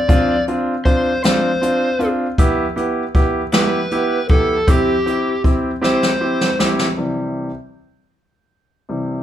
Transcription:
Already playing: D5
0.08 C4 D4 F4, kick, closed hi-hat
0.48 C4 D4 F4, closed hi-hat
0.85 C4 D4 F4 C5, kick, closed hi-hat
1.23 C4 D4 F4 C5, snare, closed hi-hat
1.62 C4 D4 F4, closed hi-hat
1.99 C4 D4 F4, closed hi-hat
2.38 B3 E4 G4, kick, closed hi-hat
2.76 B3 E4 G4, closed hi-hat
3.15 B3 E4 G4, kick, closed hi-hat
3.52 B3 E4 G4 B4, snare, closed hi-hat
3.91 B3 E4 G4, closed hi-hat
4.29 B3 E4 G4 A4, kick, closed hi-hat
4.67 C4 E4 G4, kick, closed hi-hat
5.06 C4 E4 G4, closed hi-hat
5.44 C4 E4 G4, kick, closed hi-hat
5.81 C4 E4 G4 C5, snare
6.03 snare
6.21 C4 E4 G4
6.41 snare
6.59 C4 E4 G4, snare
6.79 snare
6.97 C3 E3 G3
8.89 C3 E3 G3

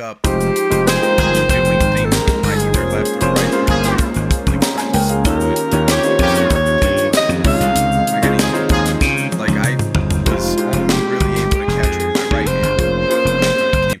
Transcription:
0.24 F1 F3 G#3 D#4 F4 G4 C5 G5, kick, closed hi-hat, shaker
0.41 closed hi-hat, shaker
0.56 closed hi-hat, shaker
0.70 F1 G#3 D#4 F4 G4 C5, closed hi-hat, shaker
0.87 D#3 C4 G#4 C5, snare, closed hi-hat, shaker
1.02 G#3 D#4 F4 A#4 G5, closed hi-hat, shaker
1.10 C5
1.18 G1 D#3 C4 G#4, kick, closed hi-hat
1.34 snare, closed hi-hat, shaker
1.49 F1 C5, kick, closed hi-hat, shaker
1.65 closed hi-hat, shaker
1.80 G#1, kick, closed hi-hat, shaker
1.97 closed hi-hat, shaker
2.05 A4
2.12 A#4, snare, closed hi-hat, shaker
2.28 kick, snare, closed hi-hat, shaker
2.43 G1 G#4, open hi-hat
2.59 closed hi-hat, shaker
2.74 F1 G#3 A#3 C#4 F4 G#4 C5, kick, closed hi-hat, shaker
2.90 shaker
3.05 closed hi-hat, shaker
3.21 F1 A#3 C#4 F4 G#4 C5, closed hi-hat, shaker
3.36 F3 C#4 G#4, snare, closed hi-hat, shaker
3.52 A#3 C#4 F4 G#4 C5, closed hi-hat, shaker
3.67 G1 F3 C#4 G#4, kick, closed hi-hat
3.84 snare, closed hi-hat, shaker
3.98 kick, closed hi-hat, shaker
4.14 G#1, closed hi-hat, shaker
4.31 kick, closed hi-hat, shaker
4.47 F1, kick, closed hi-hat, shaker
4.62 C#5 A#5, snare, closed hi-hat, shaker
4.78 C5 G#5, snare, closed hi-hat, shaker
4.93 C#2 A#4 G5, open hi-hat
5.09 G#4 F5, closed hi-hat, shaker
5.25 D#2 D#3 A#3 D#4 F4 G4 A#4 C#5, kick, closed hi-hat, shaker
5.40 shaker
5.56 closed hi-hat, shaker
5.72 D#2 A#3 D#4 F4 G4 C#5, closed hi-hat, shaker
5.88 C#3 A#3 G4 C#5, snare, closed hi-hat, shaker
6.03 A#3 D#4 F4 G4 C5, closed hi-hat, shaker
6.11 C#5
6.19 F2 C#3 A#3 G4, kick, closed hi-hat
6.34 closed hi-hat, shaker
6.50 D#2, kick, closed hi-hat, shaker
6.55 C#5
6.66 shaker
6.82 G2, kick, closed hi-hat, shaker
6.97 closed hi-hat, shaker
7.13 D#5, snare, closed hi-hat, shaker
7.29 F2, shaker
7.44 C#2 C3 D#3 G#3 D#4 F4 G#4 C#5 F5, kick, open hi-hat
7.60 C2, closed hi-hat, shaker
7.75 C#2, closed hi-hat, shaker
7.92 shaker
8.07 closed hi-hat, shaker
8.22 C#2 C4 D#4 F4 G#4 C#5, closed hi-hat, shaker
8.39 F3 D#4 G#4, snare, closed hi-hat, shaker
8.53 D#4 F4 G#4 C5 C#5, closed hi-hat, shaker
8.69 D#2 F3 D#4 G#4, kick, closed hi-hat
8.86 snare, closed hi-hat, shaker
9.01 C#3, kick, snare, shaker
9.17 shaker
9.32 high tom, shaker
9.48 C#2, high tom, shaker
9.64 mid tom, shaker
9.79 mid tom, shaker
9.95 G1, floor tom
10.11 floor tom, shaker
10.26 F1 G#3 D#4 F4 G4 C5, kick, closed hi-hat
10.31 F4
10.57 G#3 D#4 F4 G4 C5, closed hi-hat
10.73 F1, closed hi-hat
10.89 G4, snare
11.20 G1, kick, closed hi-hat
11.36 snare, closed hi-hat
11.51 G#4, kick, closed hi-hat
11.68 F1, snare
11.83 F2, kick, closed hi-hat
12.00 closed hi-hat
12.15 G#4, snare
12.31 D#2, kick
12.46 F1 C5, closed hi-hat
12.62 G1, closed hi-hat
12.77 F1 A#3 C#4 F4 G#4 C5, kick, closed hi-hat
13.09 A#3 C#4 F4 G#4 C5, closed hi-hat
13.25 F1, closed hi-hat
13.42 snare
13.58 closed hi-hat
13.73 G1, kick, closed hi-hat
13.90 snare, closed hi-hat

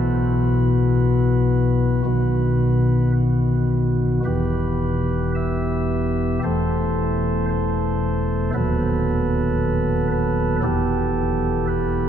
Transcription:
Already playing: B1 B2 E3 B3 F#4 B4
2.05 B1 B2 D#3 B3 F#4
4.25 E1 E2 E3 B3 G4 B4
5.35 E5
6.43 E1 E2 E3 A3 A4 C5
7.49 C5
8.54 D#1 D#2 F#3 B3 A4 B4
10.11 B4
10.63 E1 E2 E3 B3 G4 A4
11.68 B4

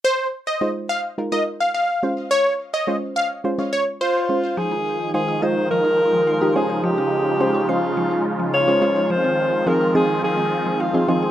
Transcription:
0.04 C5
0.47 D#5
0.61 G#3 D#4 F4 C5
0.89 F5
1.18 G#3 D#4 F4 A#4
1.32 G#3 D#4 F4 A#4 D#5
1.60 F5
1.74 F5
2.03 G#3 C#4 F4 C5
2.31 C#5
2.74 D#5
2.87 G#3 C#4 F4 C5
3.16 F5
3.44 G#3 C#4 F4 C5
3.58 G#3 C#4 F4 C#5
3.73 C#5
4.01 F4 C5
4.29 G#3 C#4 F4 C5
4.57 D#3 F3 G#3 D#4 F4 G#4
4.71 D#4
5.14 G#3 D#4 F4 G#4 C5 F5
5.28 D#6
5.42 G#3 D#4 F4 C5 D#5 G#6
5.71 F3 A#4
5.85 D#4
6.13 F3
6.27 F5
6.41 G#3 D#4 F4 G4 D#6
6.55 C#3 G#3 C#4 F4 G#4 C5 F5
6.69 C5
6.84 F3 G4
6.98 C#4
7.40 G#3 C#4 F4 C5 F5
7.54 C#6
7.68 G#3 C#4 F4 C5 C7
7.97 F3
8.11 C#4
8.40 F3
8.54 C#5 F5
8.68 G#3 C#4 F4 C5 C#6
8.81 G#3 C#4 F4 C5 F5
8.96 C5
9.10 D#3 F3 C4 C5
9.24 C4
9.66 F3 C4 D#4 G#4 A#4 F5
9.81 C6
9.95 F3 C4 D#4 G#4 G#6
10.23 F3 G#4
10.38 C4
10.66 F3
10.80 F4 F5
10.94 F3 C4 D#4 G#4 C6
11.08 F3 C4 D#4 F4 G#4 F5
11.23 G#4

